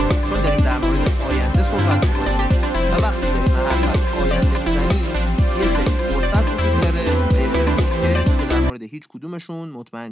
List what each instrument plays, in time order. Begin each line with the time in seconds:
Already playing: string section D3 G3 C4
0.00 supersaw synth G2 G3 D4 C5
0.10 synth arpeggio sound D4, analog synth lead D5, kick, snare, closed hi-hat, ride, tambourine, cabasa
0.23 supersaw synth G2 G3 D4 C5, snare, closed hi-hat, cabasa, high woodblock
0.34 analog synth bass G1, open hi-hat, tambourine, cabasa
0.47 synth arpeggio sound D5, snare, closed hi-hat, cabasa
0.58 supersaw synth G2 G3 D4 C5, synth arpeggio sound D4, kick, closed hi-hat, ride, tambourine, cabasa
0.71 synth arpeggio sound D4, open hi-hat, cabasa, high woodblock
0.82 analog synth bass G1, synth arpeggio sound E4, open hi-hat, tambourine, cabasa
0.95 supersaw synth G2 G3 D4 C5, closed hi-hat, cabasa
1.06 synth arpeggio sound C4, kick, snare, closed hi-hat, ride, tambourine, cabasa
1.19 supersaw synth G2 G3 D4 C5, snare, closed hi-hat, cabasa
1.30 analog synth bass C2, synth arpeggio sound D4, snare, open hi-hat, cabasa
1.43 closed hi-hat, cabasa
1.54 supersaw synth G2 G3 D4 C5, analog synth lead F5, kick, closed hi-hat, ride, tambourine, cabasa
1.67 closed hi-hat, cabasa
1.78 analog synth bass G2, synth arpeggio sound E4, open hi-hat, tambourine, cabasa
1.91 synth arpeggio sound D4, closed hi-hat, cabasa, high woodblock
2.02 supersaw synth G2 G3 D4 C5, synth arpeggio sound D4, analog synth lead A5, kick, snare, closed hi-hat, ride, tambourine, cabasa
2.15 supersaw synth G2 G3 D4 C5, closed hi-hat, cabasa, high woodblock
2.26 analog synth bass G1, synth arpeggio sound D5, open hi-hat, tambourine, cabasa
2.39 synth arpeggio sound G4, snare, closed hi-hat, cabasa
2.50 string section F3, supersaw synth G3 F4 C5, synth arpeggio sound D4, analog synth lead C5, kick, closed hi-hat, ride, tambourine, cabasa
2.63 synth arpeggio sound D4, closed hi-hat, cabasa, high woodblock
2.74 analog synth bass F1, synth arpeggio sound E4, open hi-hat, tambourine, cabasa
2.87 supersaw synth G3 F4 C5, closed hi-hat, cabasa
2.98 synth arpeggio sound C4, kick, snare, closed hi-hat, ride, tambourine, cabasa
3.11 supersaw synth G3 F4 C5, snare, closed hi-hat, cabasa
3.22 analog synth bass F1, synth arpeggio sound D4, analog synth lead C5, open hi-hat, tambourine, cabasa
3.35 closed hi-hat, cabasa
3.46 supersaw synth G3 F4 C5, kick, closed hi-hat, ride, tambourine, cabasa
3.59 closed hi-hat, cabasa
3.70 analog synth bass C2, synth arpeggio sound E4, snare, open hi-hat, tambourine, cabasa
3.83 supersaw synth G3 F4 C5, synth arpeggio sound D4, closed hi-hat, cabasa, high woodblock
3.94 synth arpeggio sound D4, analog synth lead C5, kick, snare, closed hi-hat, ride, tambourine, cabasa
4.07 supersaw synth G3 F4 C5, snare, closed hi-hat, cabasa, high woodblock
4.18 analog synth bass F1, open hi-hat, tambourine, cabasa
4.31 synth arpeggio sound D5, snare, closed hi-hat, cabasa
4.42 supersaw synth G3 F4 C5, synth arpeggio sound D4, kick, closed hi-hat, ride, tambourine, cabasa
4.55 synth arpeggio sound D4, open hi-hat, cabasa, high woodblock
4.66 analog synth bass F1, synth arpeggio sound E4, open hi-hat, tambourine, cabasa
4.79 supersaw synth G3 F4 C5, closed hi-hat, cabasa
4.90 synth arpeggio sound C4, kick, snare, closed hi-hat, ride, tambourine, cabasa
5.03 supersaw synth G3 F4 C5, snare, closed hi-hat, cabasa
5.14 analog synth bass A1, synth arpeggio sound D4, snare, open hi-hat, cabasa
5.27 closed hi-hat, cabasa
5.38 supersaw synth G3 F4 C5, analog synth lead D5, kick, closed hi-hat, ride, tambourine, cabasa
5.51 closed hi-hat, cabasa
5.62 analog synth bass F1, synth arpeggio sound E4, open hi-hat, tambourine, cabasa
5.75 supersaw synth G3 F4 C5, synth arpeggio sound D4, closed hi-hat, cabasa, high woodblock
5.86 synth arpeggio sound D4, analog synth lead C5, kick, snare, closed hi-hat, ride, tambourine, cabasa
5.99 supersaw synth G3 F4 C5, closed hi-hat, cabasa, high woodblock
6.10 analog synth bass F1, open hi-hat, tambourine, cabasa
6.23 synth arpeggio sound D5, snare, closed hi-hat, cabasa
6.34 supersaw synth E3 A3 G4 C5, string section A3 C4, synth arpeggio sound D4, analog synth lead C5, kick, closed hi-hat, ride, tambourine, cabasa
6.47 synth arpeggio sound D4, closed hi-hat, cabasa, high woodblock
6.58 analog synth bass E2, synth arpeggio sound E4, open hi-hat, tambourine, cabasa
6.71 supersaw synth E3 A3 G4 C5, closed hi-hat, cabasa
6.82 synth arpeggio sound C4, kick, snare, closed hi-hat, ride, tambourine, cabasa
6.95 supersaw synth E3 A3 G4 C5, snare, closed hi-hat, cabasa
7.06 analog synth bass E2, synth arpeggio sound D4, analog synth lead B4, open hi-hat, tambourine, cabasa
7.19 closed hi-hat, cabasa
7.30 supersaw synth E3 A3 C4 G4, kick, closed hi-hat, ride, tambourine, cabasa
7.43 closed hi-hat, cabasa
7.54 analog synth bass D2, synth arpeggio sound E4, snare, open hi-hat, cabasa
7.67 supersaw synth E3 A3 G4 C5, synth arpeggio sound D4, closed hi-hat, cabasa, high woodblock
7.78 synth arpeggio sound D4, analog synth lead C5, kick, snare, closed hi-hat, ride, tambourine, cabasa
7.91 supersaw synth E3 A3 G4 C5, snare, closed hi-hat, cabasa, high woodblock
8.02 analog synth bass E2, open hi-hat, tambourine, cabasa
8.15 synth arpeggio sound D5, snare, closed hi-hat, cabasa
8.26 supersaw synth C3 C4 E4 D5, string section C3 D4 E4, synth arpeggio sound D4, kick, closed hi-hat, ride, tambourine, cabasa
8.39 synth arpeggio sound D4, open hi-hat, cabasa, high woodblock
8.50 analog synth bass C2, synth arpeggio sound E4, snare, open hi-hat, tambourine, cabasa
8.63 supersaw synth C3 C4 E4 D5, closed hi-hat, cabasa